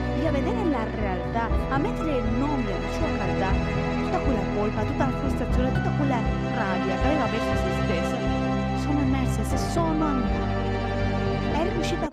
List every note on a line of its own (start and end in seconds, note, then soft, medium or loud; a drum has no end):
0.00 1.47 B1 medium
0.00 1.51 B1 medium
0.00 1.47 B2 medium
0.00 1.46 F#3 medium
0.00 1.47 F#3 medium
0.00 1.47 B3 medium
0.00 1.47 D4 medium
0.00 0.16 D4 medium
0.00 1.47 F#4 medium
0.00 1.53 F#4 soft
0.00 0.96 G#4 soft
0.00 1.47 B4 medium
0.00 1.46 D5 medium
0.00 1.47 D5 medium
0.00 0.96 G#5 medium
0.25 0.40 B3 medium
0.25 taiko medium
0.75 0.90 B4 medium
1.00 1.15 B3 loud
1.00 taiko medium
1.25 1.40 B4 medium
1.25 taiko mid medium
1.49 5.52 E1 medium
1.49 5.50 E1 medium
1.49 5.51 E2 medium
1.49 1.65 E3 medium
1.49 5.34 G#3 loud
1.49 5.51 G#3 medium
1.49 5.46 B3 medium
1.49 5.34 B3 medium
1.49 5.47 G#4 medium
1.49 5.47 B4 medium
1.49 2.97 D5 soft
1.49 5.48 E5 medium
1.49 5.47 E5 medium
1.49 2.97 D6 medium
1.49 taiko loud
1.75 1.90 E4 medium
1.75 taiko mid medium
2.00 2.15 G#3 medium
2.00 3.47 E6 medium
2.25 2.40 E3 medium
2.25 taiko medium
2.75 2.91 E4 medium
3.00 3.16 E3 loud
3.00 taiko medium
3.26 3.41 E4 medium
3.26 taiko mid medium
3.50 3.66 E3 medium
3.50 taiko loud
3.75 3.91 E4 medium
3.75 taiko mid medium
4.02 4.16 G#3 medium
4.25 4.41 E3 loud
4.25 taiko medium
4.75 4.91 E4 medium
4.75 taiko low-mid medium
5.00 5.16 E3 loud
5.00 6.47 E6 medium
5.00 taiko mid loud
5.25 5.41 E4 medium
5.25 taiko low loud
5.49 9.47 C2 medium
5.49 9.52 C2 medium
5.49 9.47 C2 loud
5.49 5.66 C3 medium
5.49 9.47 E3 loud
5.49 9.49 G3 medium
5.49 9.50 C4 medium
5.49 9.47 C4 medium
5.49 9.47 C4 loud
5.49 9.49 G4 medium
5.49 9.47 G4 medium
5.49 9.46 E5 medium
5.49 9.47 E5 medium
5.49 taiko loud
5.75 5.91 C4 medium
5.75 7.22 F#5 medium
5.75 7.21 F#6 medium
5.75 taiko mid medium
6.01 6.16 E3 medium
6.26 6.41 C3 medium
6.26 taiko medium
6.75 6.91 C4 medium
7.01 7.16 C3 loud
7.01 taiko medium
7.26 7.42 C4 medium
7.26 taiko mid medium
7.51 7.67 C3 loud
7.51 8.97 G6 medium
7.51 taiko loud
7.76 7.91 C4 medium
7.76 taiko mid medium
8.02 8.16 E3 medium
8.27 8.41 C3 loud
8.27 taiko medium
8.77 8.91 C4 medium
9.01 9.16 C3 loud
9.01 taiko medium
9.26 9.41 C4 medium
9.26 taiko mid medium
9.50 12.07 G1 medium
9.50 12.07 G2 medium
9.50 12.07 D3 medium
9.50 12.07 G3 medium
9.50 9.66 G3 loud
9.50 12.07 A#3 medium
9.50 12.07 G4 medium
9.50 12.07 D5 medium
9.50 10.97 F5 medium
9.50 taiko loud
9.76 9.91 G4 medium
9.76 taiko mid medium
10.01 10.16 A#3 medium
10.01 11.47 E5 soft
10.01 11.47 E6 medium
10.26 10.41 G3 loud
10.26 taiko medium
10.76 10.91 G4 medium
11.00 11.16 G3 loud
11.00 taiko medium
11.26 11.41 G4 medium
11.26 12.07 D6 soft
11.26 taiko mid medium
11.51 11.66 G3 loud
11.51 taiko loud
11.75 11.90 G4 medium
11.75 taiko mid medium
12.01 12.07 A#3 medium